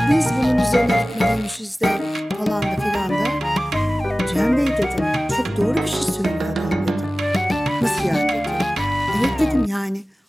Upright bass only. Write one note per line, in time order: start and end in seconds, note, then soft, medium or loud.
0.00 0.39 A#1 loud
0.42 0.72 A#1 loud
0.74 0.86 A#1 loud
0.90 1.01 A#1 loud
1.21 1.33 A#1 loud
1.84 1.95 D#2 loud
2.46 2.91 D#2 loud
2.94 3.67 D2 loud
3.72 4.17 G1 loud
4.19 4.93 C2 loud
4.98 5.42 D#2 loud
5.45 6.19 G#1 loud
6.24 6.68 D#2 loud
6.72 7.45 G2 loud
7.50 7.94 D2 loud
7.98 8.71 D2 loud
8.76 9.06 G1 medium
9.07 9.22 B1 medium
9.23 9.67 C2 loud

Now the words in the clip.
Biz bunun üzerine gitmeliymişiz de falan da filan da. Cem Bey dedim çok doğru bir şey söylüyor adam dedim. Nasıl yani dedi. Evet dedim yani